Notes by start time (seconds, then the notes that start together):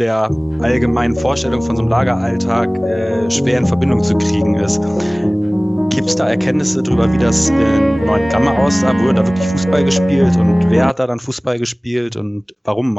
0.29 D#2
0.60 A#3
0.87 F#4
1.16 C#5
1.45 A#3
1.72 A#2
1.99 F#2
2.28 A#3
2.56 F#4
2.82 C#5
3.11 A#3
3.35 C#3
3.63 F2
3.89 G#3
4.14 D#4
4.41 C#5
4.68 G#3
4.96 F3
5.23 G#2
5.52 F#3
5.78 D#4
6.07 B4
6.35 F#3
6.62 D#3
6.91 D#2 F#3
7.20 A#3
7.47 C#4 D#4
7.75 C#5
8.02 A#3 A#4
8.30 C#5
8.56 F#2 G#3
8.87 A#3
9.12 F#3 C#4
9.40 C#5
9.67 A#4
9.96 C#5
10.22 F2 F3
10.48 G#3
10.76 B3 D#4